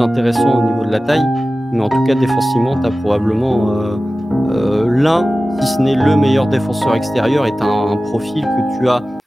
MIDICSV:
0, 0, Header, 1, 2, 480
1, 0, Start_track
1, 0, Key_signature, -4, "minor"
1, 0, Tempo, 782269
1, 1667, Time_signature, 4, 2, 24, 8
1, 2158, Tempo, 828729
1, 3603, Key_signature, -4, "major"
1, 4078, Tempo, 802139
1, 5495, End_track
2, 0, Start_track
2, 0, Title_t, "Felt piano"
2, 0, Program_c, 0, 0
2, 0, Control_c, 0, 64, 127
2, 0, Note_on_c, 0, 46, 65
2, 0, Note_on_c, 0, 77, 87
2, 202, Note_off_c, 0, 77, 0
2, 218, Note_on_c, 0, 80, 86
2, 227, Note_on_c, 0, 61, 48
2, 232, Note_on_c, 0, 65, 38
2, 234, Note_on_c, 0, 70, 47
2, 607, Note_off_c, 0, 61, 0
2, 611, Note_off_c, 0, 65, 0
2, 611, Note_off_c, 0, 70, 0
2, 680, Note_off_c, 0, 46, 0
2, 692, Note_on_c, 0, 79, 90
2, 700, Note_on_c, 0, 48, 51
2, 712, Note_off_c, 0, 80, 0
2, 714, Control_c, 0, 64, 0
2, 815, Control_c, 0, 64, 127
2, 1151, Note_off_c, 0, 79, 0
2, 1166, Note_off_c, 0, 48, 0
2, 1173, Note_on_c, 0, 82, 87
2, 1175, Note_on_c, 0, 48, 62
2, 1190, Control_c, 0, 64, 0
2, 1300, Control_c, 0, 64, 127
2, 1407, Note_on_c, 0, 80, 87
2, 1425, Note_off_c, 0, 82, 0
2, 1649, Note_off_c, 0, 48, 0
2, 1664, Note_on_c, 0, 41, 57
2, 1674, Control_c, 0, 64, 0
2, 1765, Control_c, 0, 64, 127
2, 2125, Note_off_c, 0, 80, 0
2, 2148, Note_on_c, 0, 56, 42
2, 2149, Note_on_c, 0, 65, 36
2, 2154, Note_on_c, 0, 67, 47
2, 2526, Note_off_c, 0, 56, 0
2, 2526, Note_off_c, 0, 65, 0
2, 2530, Note_off_c, 0, 67, 0
2, 2614, Note_on_c, 0, 36, 55
2, 3108, Note_on_c, 0, 56, 36
2, 3109, Note_on_c, 0, 77, 62
2, 3112, Note_on_c, 0, 79, 54
2, 3114, Note_on_c, 0, 65, 33
2, 3116, Note_on_c, 0, 67, 44
2, 3344, Note_off_c, 0, 79, 0
2, 3355, Note_on_c, 0, 79, 62
2, 3357, Note_on_c, 0, 75, 48
2, 3367, Note_off_c, 0, 77, 0
2, 3501, Note_off_c, 0, 56, 0
2, 3505, Note_off_c, 0, 65, 0
2, 3506, Note_off_c, 0, 67, 0
2, 3574, Note_off_c, 0, 36, 0
2, 3578, Note_off_c, 0, 41, 0
2, 3583, Note_off_c, 0, 75, 0
2, 3595, Note_on_c, 0, 32, 54
2, 3598, Note_on_c, 0, 44, 54
2, 3598, Note_on_c, 0, 80, 76
2, 3606, Note_off_c, 0, 79, 0
2, 3610, Control_c, 0, 64, 0
2, 3722, Control_c, 0, 64, 127
2, 3833, Note_on_c, 0, 51, 49
2, 4068, Note_on_c, 0, 82, 80
2, 4070, Note_on_c, 0, 60, 51
2, 4088, Note_off_c, 0, 80, 0
2, 4316, Note_on_c, 0, 63, 50
2, 4554, Note_on_c, 0, 80, 76
2, 4557, Note_on_c, 0, 68, 53
2, 4573, Note_off_c, 0, 82, 0
2, 4776, Note_off_c, 0, 51, 0
2, 5015, Note_off_c, 0, 60, 0
2, 5033, Note_on_c, 0, 60, 56
2, 5033, Note_on_c, 0, 79, 78
2, 5052, Note_off_c, 0, 80, 0
2, 5253, Note_off_c, 0, 63, 0
2, 5488, Note_off_c, 0, 79, 0
2, 5489, Note_off_c, 0, 32, 0
2, 5490, Note_off_c, 0, 44, 0
2, 5490, Note_off_c, 0, 68, 0
2, 5495, Note_off_c, 0, 60, 0
2, 5495, End_track
0, 0, End_of_file